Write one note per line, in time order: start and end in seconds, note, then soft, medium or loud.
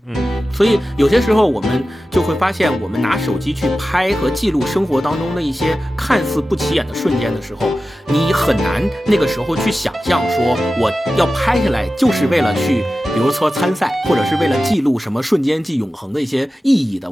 0.14 0.54 C2 medium
0.14 0.37 C3 medium
0.14 0.37 G3 medium
0.14 0.37 B3 medium
0.14 0.37 E4 medium
0.14 0.37 G4 medium
0.64 1.07 C2 medium
0.64 0.76 C3 medium
0.64 0.76 G3 medium
0.64 0.76 B3 medium
0.64 0.77 E4 medium
0.64 0.76 G4 medium
0.98 1.13 B3 soft
0.98 1.12 E4 soft
0.98 1.13 G4 soft
1.13 1.56 D2 medium
1.13 1.36 C3 medium
1.13 1.36 G3 medium
1.13 1.36 B3 medium
1.13 1.36 E4 medium
1.13 1.36 G4 medium
1.62 2.05 E2 medium
1.62 1.74 C3 medium
1.62 1.74 G3 medium
1.62 1.75 B3 medium
1.62 1.75 E4 medium
1.62 1.75 G4 medium
2.12 2.92 F2 medium
2.12 2.35 F3 medium
2.12 2.35 C4 medium
2.12 2.36 D#4 medium
2.12 2.36 A4 medium
2.62 2.74 F3 medium
2.62 2.74 C4 medium
2.62 2.74 D#4 medium
2.62 2.74 A4 medium
2.94 3.11 C4 soft
2.94 3.11 D#4 soft
2.94 3.10 A4 soft
3.11 3.91 C2 medium
3.11 3.34 F3 medium
3.11 3.34 C4 medium
3.11 3.35 D#4 medium
3.11 3.35 A4 medium
3.61 3.73 F3 medium
3.61 3.73 C4 medium
3.61 3.74 D#4 medium
3.61 3.74 A4 medium
4.10 4.50 A#1 medium
4.10 4.33 D3 medium
4.10 4.34 F3 medium
4.10 4.34 A#3 medium
4.10 4.34 D4 medium
4.10 4.34 A4 medium
4.60 5.02 A1 medium
4.60 4.72 D3 medium
4.60 4.73 F3 medium
4.60 4.73 A#3 medium
4.60 4.73 D4 medium
4.60 4.73 A4 medium
4.92 5.09 A#3 soft
4.92 5.09 D4 soft
4.92 5.09 A4 medium
5.09 5.52 A#1 medium
5.09 5.32 D3 medium
5.09 5.32 F3 medium
5.09 5.33 A#3 medium
5.09 5.33 D4 medium
5.09 5.33 A4 medium
5.59 6.02 C2 medium
5.59 5.72 D3 medium
5.59 5.72 F3 medium
5.59 5.73 A#3 medium
5.59 5.72 D4 medium
5.59 5.73 A4 medium
6.09 6.89 D2 medium
6.09 6.33 D3 medium
6.09 6.33 F3 medium
6.09 6.33 C4 medium
6.09 6.33 D4 medium
6.09 6.33 A4 medium
6.59 6.71 D3 medium
6.59 6.71 F3 medium
6.59 6.72 C4 medium
6.59 6.71 D4 medium
6.59 6.72 A4 medium
6.93 7.10 C4 soft
6.93 7.09 D4 soft
6.93 7.09 A4 medium
7.08 7.88 G1 medium
7.08 7.32 D3 medium
7.08 7.32 F3 medium
7.08 7.33 B3 medium
7.08 7.33 D4 medium
7.08 7.33 G4 medium
7.60 7.71 D3 medium
7.60 7.71 F3 medium
7.60 7.71 B3 medium
7.60 7.72 D4 medium
7.60 7.72 G4 medium
8.07 8.87 C2 medium
8.07 8.31 C3 medium
8.07 8.31 E3 medium
8.07 8.31 G3 medium
8.07 8.31 A3 medium
8.07 8.31 C4 medium
8.07 8.31 E4 medium
8.07 8.31 A4 medium
8.07 8.44 D5 medium
8.40 8.57 A3 soft
8.40 8.57 E4 soft
8.40 8.57 A4 medium
8.40 8.59 E5 medium
8.57 8.70 C3 medium
8.57 8.70 E3 medium
8.57 8.70 G3 medium
8.57 8.70 A3 medium
8.57 8.70 C4 medium
8.57 8.70 E4 medium
8.57 8.70 A4 medium
8.57 9.06 B4 medium
9.06 9.86 G1 medium
9.06 9.29 C3 medium
9.06 9.30 E3 medium
9.06 9.30 G3 medium
9.06 9.30 A3 medium
9.06 9.30 C4 medium
9.06 9.30 E4 medium
9.06 9.30 A4 medium
9.11 9.56 C5 medium
9.55 9.68 C3 medium
9.55 9.68 E3 medium
9.55 9.69 G3 medium
9.55 9.69 A3 medium
9.55 9.69 C4 medium
9.55 9.69 E4 medium
9.55 9.69 A4 medium
9.94 10.01 E5 medium
10.05 10.86 F2 medium
10.05 10.29 F3 medium
10.05 10.29 C4 medium
10.05 10.29 E4 medium
10.05 10.30 A4 medium
10.11 10.56 F5 medium
10.39 10.55 C4 soft
10.39 10.55 E4 soft
10.39 10.56 A4 medium
10.55 10.68 F3 medium
10.55 10.68 C4 medium
10.55 10.69 E4 medium
10.55 10.69 A4 medium
10.55 10.61 D#5 medium
10.59 11.11 E5 medium
11.05 11.86 C2 medium
11.05 11.29 F3 medium
11.05 11.29 C4 medium
11.05 11.29 E4 medium
11.05 11.29 A4 medium
11.09 11.42 D5 medium
11.41 11.90 C5 medium
11.54 11.67 F3 medium
11.54 11.67 C4 medium
11.54 11.68 E4 medium
11.54 11.68 A4 medium
12.04 12.85 F#2 medium
12.04 12.28 C3 medium
12.04 12.28 F#3 medium
12.04 12.28 A3 medium
12.04 12.29 C4 medium
12.04 12.28 D4 medium
12.04 12.29 F#4 medium
12.04 12.29 A4 medium
12.09 12.23 E5 medium
12.38 12.54 A3 soft
12.38 12.54 D4 soft
12.38 12.54 F#4 soft
12.38 12.58 F#5 medium
12.55 12.67 C3 medium
12.55 12.67 F#3 medium
12.55 12.67 A3 medium
12.55 12.68 C4 medium
12.55 12.67 D4 medium
12.55 12.68 F#4 medium
12.55 12.68 A4 medium
12.55 13.06 C5 medium
13.04 13.28 C3 medium
13.04 13.84 D3 medium
13.04 13.28 F#3 medium
13.04 13.28 A3 medium
13.04 13.28 C4 medium
13.04 13.28 D4 medium
13.04 13.28 F#4 medium
13.04 13.28 A4 medium
13.04 13.54 D5 medium
13.56 13.67 C3 medium
13.56 13.67 F#3 medium
13.56 13.67 A3 medium
13.56 13.67 C4 medium
13.56 13.68 D4 medium
13.56 13.68 F#4 medium
13.56 13.68 A4 medium
13.89 14.04 F#5 medium
14.03 14.74 G2 medium
14.03 14.28 C3 medium
14.03 14.28 F3 medium
14.03 14.28 C4 medium
14.03 14.28 D4 medium
14.03 14.28 G4 medium
14.03 14.54 G5 medium
14.40 14.53 C4 soft
14.40 14.53 D4 soft
14.40 14.54 G4 soft
14.53 14.66 C3 medium
14.53 14.66 F3 medium
14.53 14.66 C4 medium
14.53 14.66 D4 medium
14.53 14.67 G4 medium
14.53 14.74 F5 medium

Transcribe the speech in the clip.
嗯，所以有些时候我们就会发现，我们拿手机去拍和记录生活当中的一些看似不起眼的瞬间的时候，你很难那个时候去想象说我要拍下来就是为了去，比如说参赛，或者是为了记录什么瞬间即永恒的一些意义的。